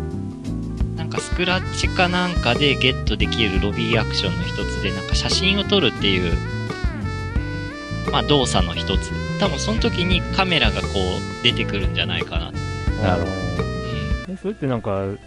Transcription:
Already playing: tine electric piano D#3 A#3 C4 F4 G4, muted trumpet D4
0.11 fingered electric bass G2, closed hi-hat, low conga
0.30 cross-stick, closed hi-hat
0.43 tine electric piano A2 A3 B3, closed hi-hat
0.47 fingered electric bass A1, tine electric piano D4 E4 F#4, muted conga
0.63 closed hi-hat, muted conga
0.77 kick, closed hi-hat
0.81 fingered electric bass A1
0.97 fingered electric bass A2, closed hi-hat
1.15 muted trumpet D4, cross-stick, closed hi-hat, muted conga
1.32 kick, closed hi-hat, muted conga
1.40 muted trumpet F#4
1.49 fingered electric bass F#1, closed hi-hat, high conga, low conga
1.63 muted trumpet A4, closed hi-hat
1.67 low conga
1.83 fingered electric bass G1, tine electric piano G3 D4 E4 A4 B4, kick, closed hi-hat
1.87 muted trumpet B4
2.01 closed hi-hat, muted conga, high conga
2.09 muted trumpet C#5
2.18 closed hi-hat
2.33 muted trumpet D#5, kick, closed hi-hat
2.37 fingered electric bass A1
2.52 fingered electric bass B1, tine electric piano B2 A3 B3 D#4 G4 G#4, cross-stick, closed hi-hat, high conga
2.62 tine electric piano A4
2.69 closed hi-hat, muted conga, high conga
2.86 fingered electric bass D2, closed hi-hat, low conga
3.06 kick, closed hi-hat
3.20 fingered electric bass E2, tine electric piano E3 B3 D4 F#5, kick, closed hi-hat, muted conga
3.25 tine electric piano G4, muted trumpet G4
3.38 closed hi-hat, muted conga
3.53 kick, closed hi-hat
3.57 fingered electric bass E2
3.71 muted trumpet A4, closed hi-hat
3.77 fingered electric bass E3
3.89 fingered electric bass C2, tine electric piano C3 C4 D4 D#4 A#4, cross-stick, closed hi-hat
3.95 muted trumpet A#4
4.09 closed hi-hat, muted conga
4.25 fingered electric bass A1, closed hi-hat, high conga, low conga
4.41 muted trumpet B4, closed hi-hat, low conga
4.58 fingered electric bass B1, tine electric piano B2 B3 C#4 D4 A4, closed hi-hat
4.77 closed hi-hat, muted conga, high conga
4.85 muted trumpet C#5
4.95 closed hi-hat
5.09 muted trumpet D5, kick, closed hi-hat
5.13 fingered electric bass C#2
5.28 fingered electric bass D#2, tine electric piano D#3 A#3 C4 F4 F#4, muted trumpet F4, cross-stick, closed hi-hat, high conga
5.38 tine electric piano G4
5.45 closed hi-hat, muted conga, high conga
5.62 fingered electric bass G2, closed hi-hat, low conga
5.77 muted trumpet G4
5.82 cross-stick, closed hi-hat
5.94 tine electric piano A2 A3 B3, closed hi-hat
5.99 fingered electric bass A1, tine electric piano D4 E4 F4, muted trumpet A4
6.08 tine electric piano F#4
6.14 closed hi-hat, muted conga
6.29 kick, closed hi-hat
6.33 fingered electric bass A1
6.46 muted trumpet B4, closed hi-hat
6.52 fingered electric bass A2
6.67 muted trumpet F#4, cross-stick, closed hi-hat, muted conga
6.84 kick, closed hi-hat, muted conga
7.01 fingered electric bass F#1, muted trumpet A4, closed hi-hat, high conga, low conga
7.19 closed hi-hat, low conga
7.31 muted trumpet A#4
7.35 fingered electric bass G1, tine electric piano G3 D4 E4 A4 B4, muted trumpet B4, kick, crash, muted conga
7.54 high conga
7.71 muted trumpet D5, closed hi-hat
7.87 fingered electric bass A1, closed hi-hat
8.04 fingered electric bass B1, tine electric piano B2 B3 D#4 G4 A4 B4, muted trumpet D#5, cross-stick, closed hi-hat, high conga
8.21 closed hi-hat, high conga
8.39 fingered electric bass D2, muted trumpet D5, closed hi-hat, low conga
8.58 kick, cross-stick, closed hi-hat
8.73 fingered electric bass E2, tine electric piano E3 E4 F#4 G4 D5, muted trumpet B4, closed hi-hat, muted conga
8.95 kick
9.06 closed hi-hat
9.10 fingered electric bass E2, muted trumpet C5
9.26 fingered electric bass E3, closed hi-hat
9.42 fingered electric bass C2, tine electric piano C3 C4 D#4 A#4 D5, cross-stick, closed hi-hat, muted conga
9.62 muted conga
9.77 fingered electric bass A1, muted trumpet A#4, kick, open hi-hat, high conga, low conga
9.94 closed hi-hat, low conga
10.10 fingered electric bass B1, tine electric piano B2 B3 D4 A4 C#5, muted trumpet A4, kick, closed hi-hat
10.29 closed hi-hat, high conga
10.47 muted trumpet A4, closed hi-hat
10.63 fingered electric bass C#2, kick, closed hi-hat
10.79 fingered electric bass D#2, tine electric piano D#3 A#3 F4 G4 C5, closed hi-hat, muted conga, high conga
10.84 cross-stick
11.01 high conga
11.14 fingered electric bass G2, closed hi-hat, low conga
11.34 cross-stick, closed hi-hat
11.47 tine electric piano A2 A3 D4, closed hi-hat
11.51 fingered electric bass A1, tine electric piano E4 F#4 A4
11.60 tine electric piano B4
11.69 cross-stick, muted conga
11.81 kick, closed hi-hat
11.85 fingered electric bass A1
12.01 fingered electric bass A2, closed hi-hat
12.18 cross-stick, closed hi-hat, muted conga
12.36 kick, muted conga
12.53 fingered electric bass F#1, muted trumpet A4, open hi-hat, high conga, low conga
12.70 closed hi-hat, low conga
12.86 fingered electric bass G1, tine electric piano G3 D4 E4 A4 B4, muted trumpet B4, kick, closed hi-hat
13.05 muted conga, high conga
13.22 muted trumpet D5, closed hi-hat
13.39 fingered electric bass A1, closed hi-hat
13.55 fingered electric bass B1, tine electric piano B2 A3 B3 D#4 G4 A4, muted trumpet D#5, closed hi-hat, high conga
13.59 cross-stick
13.73 closed hi-hat, muted conga, high conga
13.90 fingered electric bass D2, muted trumpet D5, closed hi-hat, low conga
14.10 kick, closed hi-hat

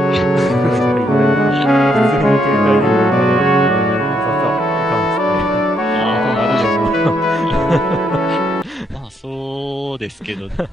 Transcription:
Already playing: tuba C#3, trombone F#3, flugelhorn A4, trumpet C#5
0.21 tuba C#3
0.49 tuba B2, trombone B3, flugelhorn B4, trumpet D5
0.79 tuba B2, trumpet D5
1.07 tuba C#3, trombone A3, flugelhorn F#4, trumpet F#5
1.36 tuba D3, trombone G#3
1.65 tuba C#3, trombone C#4, flugelhorn G#4, trumpet F5
1.94 tuba B2, trombone A3
2.22 tuba C#3, trombone G#3, flugelhorn F4, trumpet C#5
2.52 tuba G#2, trombone G#3
2.81 tuba A2, trombone F#3, flugelhorn F#4, trumpet A4
3.11 tuba B2, trumpet D5
3.40 tuba C#3, trombone F#3, trumpet C#5
3.70 tuba A2, trumpet D5
3.99 trombone C#3, flugelhorn E4, trumpet C#5
4.29 trombone D3
4.59 trombone E3, trumpet A4
5.18 trombone F#3, flugelhorn D4, trumpet D5
5.48 trombone F#3
5.77 trombone A3, flugelhorn F#4, trumpet C#5
6.06 trumpet B4
6.34 trombone G#3, flugelhorn E4, trumpet E5
6.63 trumpet C#5
6.92 trombone E3, trumpet B4
7.22 trumpet B4
7.51 trombone C#3, flugelhorn E4, trumpet A4
7.81 trombone F#3
8.09 trombone E3, flugelhorn C#4, trumpet A4
8.38 trombone F#3

